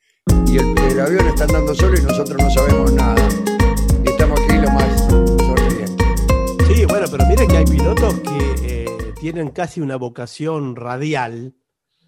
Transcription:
0.27 0.71 F1 loud
0.27 2.64 F3 medium
0.27 2.65 C4 medium
0.27 2.66 D#4 medium
0.27 kick loud
0.27 shaker medium
0.32 2.67 G#4 medium
0.47 high conga medium
0.47 shaker medium
0.58 0.72 A#4 medium
0.58 shaker medium
0.77 0.88 D#1 medium
0.77 0.86 G#4 medium
0.77 cross-stick loud
0.77 high conga medium
0.77 shaker medium
0.90 low conga medium
0.90 shaker medium
1.06 shaker soft
1.19 1.61 F1 medium
1.19 1.32 A#4 medium
1.19 kick medium
1.19 cross-stick medium
1.19 high conga medium
1.19 shaker medium
1.37 shaker medium
1.49 1.71 C5 medium
1.49 kick medium
1.49 shaker medium
1.67 shaker medium
1.79 2.05 C2 medium
1.79 cross-stick medium
1.79 high conga medium
1.79 shaker soft
1.96 shaker medium
2.09 2.22 D#5 medium
2.09 high conga medium
2.09 low conga medium
2.09 shaker medium
2.26 shaker medium
2.39 2.65 G#1 medium
2.39 2.52 F5 medium
2.39 high conga medium
2.39 low conga medium
2.39 shaker medium
2.57 2.66 C5 medium
2.57 high conga medium
2.57 shaker medium
2.67 3.11 A#1 loud
2.67 4.45 G#3 medium
2.67 4.45 C4 medium
2.67 4.46 C#4 medium
2.67 2.82 C#5 medium
2.67 kick loud
2.67 shaker medium
2.72 4.47 A#4 medium
2.87 high conga medium
2.87 shaker medium
2.99 3.12 A#4 medium
2.99 shaker medium
3.17 3.28 G#1 medium
3.17 3.26 G#4 medium
3.17 cross-stick loud
3.17 high conga medium
3.17 shaker medium
3.30 low conga medium
3.30 shaker medium
3.47 3.56 G#4 medium
3.47 shaker soft
3.60 4.01 G#1 medium
3.60 3.72 A#4 medium
3.60 kick loud
3.60 cross-stick medium
3.60 high conga medium
3.60 shaker medium
3.77 shaker medium
3.89 kick loud
3.89 shaker medium
4.07 4.16 C#5 medium
4.07 shaker medium
4.19 4.68 F1 medium
4.19 kick loud
4.19 cross-stick medium
4.19 high conga medium
4.19 shaker medium
4.36 4.46 A#4 medium
4.36 shaker medium
4.48 5.09 G#3 medium
4.48 5.08 C4 soft
4.48 5.10 C#4 medium
4.48 5.10 A#4 medium
4.48 4.66 F5 medium
4.48 kick medium
4.48 cross-stick medium
4.48 high conga medium
4.48 low conga medium
4.48 shaker medium
4.66 4.93 A#1 medium
4.66 5.07 G#5 medium
4.66 shaker medium
4.79 4.92 G#4 medium
4.79 kick medium
4.79 cross-stick loud
4.79 high conga medium
4.79 low conga medium
4.79 shaker medium
4.97 5.08 F#1 medium
4.97 high conga medium
4.97 shaker medium
5.07 5.51 G#1 loud
5.07 7.44 F#3 medium
5.07 7.45 C4 medium
5.07 7.46 F4 medium
5.07 kick loud
5.07 shaker medium
5.12 7.47 A#4 medium
5.27 high conga medium
5.27 shaker medium
5.38 5.52 A#4 medium
5.38 shaker medium
5.57 5.68 F#1 medium
5.57 5.66 G#4 medium
5.57 cross-stick loud
5.57 high conga medium
5.57 shaker medium
5.70 low conga medium
5.70 shaker medium
5.87 shaker soft
6.00 6.41 G#1 medium
6.00 6.12 A#4 medium
6.00 kick loud
6.00 cross-stick medium
6.00 high conga medium
6.00 shaker medium
6.17 shaker medium
6.29 6.51 C5 medium
6.29 kick loud
6.29 shaker medium
6.47 shaker medium
6.59 6.85 D#2 medium
6.59 cross-stick medium
6.59 high conga medium
6.59 shaker medium
6.76 shaker medium
6.89 7.02 D#5 medium
6.89 high conga medium
6.89 low conga medium
6.89 shaker medium
7.06 shaker medium
7.20 7.45 C2 medium
7.20 7.32 F5 medium
7.20 high conga medium
7.20 low conga medium
7.20 shaker medium
7.37 7.46 C5 medium
7.37 high conga soft
7.37 shaker medium
7.47 7.90 C#2 loud
7.47 9.84 F3 medium
7.47 9.85 C#4 medium
7.47 9.86 D#4 medium
7.47 7.62 C#5 medium
7.47 shaker medium
7.52 9.87 C5 medium
7.67 high conga medium
7.67 shaker medium
7.78 7.97 A#4 medium
7.78 shaker medium
7.97 8.08 C2 medium
7.97 8.06 G#4 medium
7.97 cross-stick loud
7.97 high conga medium
7.97 shaker medium
8.10 low conga medium
8.10 shaker medium
8.27 8.40 G#4 medium
8.27 shaker soft
8.39 8.80 C2 medium
8.39 8.52 A#4 medium
8.39 cross-stick medium
8.39 high conga medium
8.39 shaker medium
8.57 shaker medium
8.69 shaker medium
8.87 8.96 C5 medium
8.87 shaker medium
8.99 9.41 G#1 medium
8.99 cross-stick medium
8.99 high conga medium
8.99 shaker soft
9.16 9.26 A#4 medium
9.16 shaker medium
9.29 cross-stick medium
9.29 high conga medium
9.29 low conga medium
9.29 shaker medium
9.46 9.73 C2 medium
9.46 shaker medium
9.59 9.72 G#4 medium
9.59 cross-stick loud
9.59 high conga medium
9.59 low conga medium
9.59 shaker medium
9.77 9.88 C2 medium
9.77 high conga medium
9.77 shaker medium

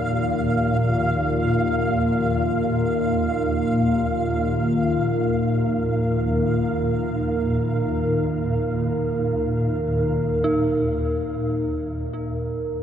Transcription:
0.00 10.43 D#2 medium
0.00 10.42 A#2 medium
0.00 10.42 D#3 medium
0.00 12.82 A#3 medium
0.00 12.82 F4 medium
0.00 12.82 A#4 medium
0.00 10.45 F5 medium
10.42 12.82 D#2 medium
10.42 12.82 A#2 medium
10.42 12.82 D#4 medium

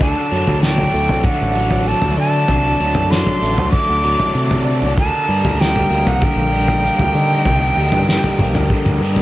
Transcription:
0.01 0.14 D2 medium
0.01 1.23 D3 medium
0.01 4.95 F#3 medium
0.01 4.94 D4 medium
0.01 4.94 A4 medium
0.01 4.94 D5 medium
0.01 0.59 A5 medium
0.01 kick loud
0.01 floor tom medium
0.31 0.45 F#2 medium
0.31 0.61 F#3 medium
0.47 0.87 D2 medium
0.47 floor tom medium
0.62 1.54 F#3 medium
0.62 1.26 G5 medium
0.62 snare medium
0.78 floor tom medium
0.93 1.07 D2 medium
0.93 1.86 A3 medium
1.09 1.23 C2 medium
1.09 floor tom medium
1.24 2.47 D3 medium
1.24 1.89 F#5 medium
1.24 kick loud
1.24 mid tom medium
1.41 1.93 A1 medium
1.55 2.78 F#3 medium
1.71 floor tom medium
1.87 3.40 A3 medium
1.87 2.19 A5 medium
2.02 2.16 D2 medium
2.02 floor tom medium
2.18 2.44 D3 medium
2.18 3.73 D4 medium
2.18 3.12 A5 loud
2.48 2.75 C2 medium
2.48 3.71 D3 medium
2.48 kick loud
2.48 floor tom medium
2.79 2.93 D2 medium
2.79 3.10 F#3 medium
2.95 3.22 F#2 medium
2.95 floor tom medium
3.11 4.02 F#3 medium
3.11 3.71 C6 medium
3.11 snare medium
3.27 floor tom medium
3.42 3.58 A1 medium
3.42 4.33 A3 medium
3.58 3.71 D2 medium
3.58 floor tom medium
3.72 4.95 D3 medium
3.72 4.62 D6 loud
3.72 kick medium
3.72 mid tom medium
3.90 4.15 D2 medium
4.03 4.97 F#3 medium
4.20 floor tom medium
4.34 4.84 C3 medium
4.34 4.97 A3 medium
4.51 floor tom medium
4.65 4.97 D4 medium
4.82 4.95 C2 medium
4.96 5.10 D2 medium
4.96 6.21 D3 medium
4.96 9.21 A#3 medium
4.96 9.21 G4 medium
4.96 7.44 A#4 medium
4.96 9.21 D#5 medium
4.96 5.62 A5 loud
4.96 kick loud
4.96 floor tom medium
5.28 5.42 G2 medium
5.28 5.58 G3 medium
5.44 5.83 D2 medium
5.44 floor tom medium
5.59 6.51 G3 medium
5.59 6.09 G5 medium
5.59 snare medium
5.76 floor tom medium
5.90 6.04 D2 medium
5.90 6.83 A#3 medium
6.06 6.19 C2 medium
6.06 6.25 F#5 medium
6.06 floor tom medium
6.22 7.46 D3 medium
6.22 9.21 G5 medium
6.22 kick loud
6.22 mid tom medium
6.36 6.89 A#1 medium
6.53 7.77 G3 medium
6.68 floor tom medium
6.84 8.39 A#3 medium
6.99 7.12 D2 medium
6.99 floor tom medium
7.14 7.40 D3 medium
7.14 8.71 D#4 medium
7.45 7.72 C2 medium
7.45 8.71 D3 medium
7.45 9.21 A4 medium
7.45 kick medium
7.45 floor tom medium
7.77 7.90 D2 medium
7.77 8.09 G3 medium
7.92 8.18 G2 medium
7.92 floor tom medium
8.09 9.01 G3 medium
8.09 snare medium
8.24 floor tom medium
8.39 8.54 A#1 medium
8.39 9.21 A#3 medium
8.39 mid tom medium
8.54 8.67 D2 medium
8.54 floor tom medium
8.70 9.21 D3 medium
8.70 kick medium
8.70 mid tom medium
8.85 8.98 D2 medium
8.85 mid tom medium
9.01 9.21 G2 medium
9.01 9.21 G3 medium
9.16 floor tom medium

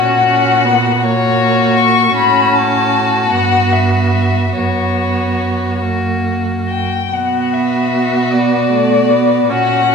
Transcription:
0.00 2.16 A#2 medium
0.00 0.26 C#4 soft
0.00 0.99 F#4 soft
0.00 1.05 F#5 medium
0.26 0.66 C#4 medium
0.65 1.06 B3 soft
1.03 2.16 A#3 medium
1.03 2.14 F#4 medium
1.03 1.79 C#5 medium
1.77 2.16 C#6 medium
2.15 3.33 A2 medium
2.15 3.29 C#4 soft
2.15 4.51 F#4 medium
2.15 2.56 B5 medium
2.54 3.32 A5 medium
3.31 4.54 G2 soft
3.31 4.53 B3 soft
3.31 3.74 F#5 medium
3.72 4.55 E5 soft
4.53 6.86 F#2 soft
4.53 5.84 B3 soft
4.53 5.78 F#4 soft
4.53 5.80 C#5 soft
5.82 6.90 A#3 soft
5.82 6.88 F#4 soft
6.69 7.14 G5 soft
7.11 9.46 B2 soft
7.11 8.29 B3 soft
7.11 9.46 F#4 soft
7.11 7.55 F#5 soft
7.53 8.35 E5 medium
8.33 8.71 B3 soft
8.33 9.53 D5 medium
8.71 9.12 A3 soft
9.11 9.51 B3 soft
9.48 9.95 A#2 soft
9.48 9.95 C#4 soft
9.48 9.87 F#4 soft
9.48 9.95 F#5 medium
9.90 9.95 F#4 soft

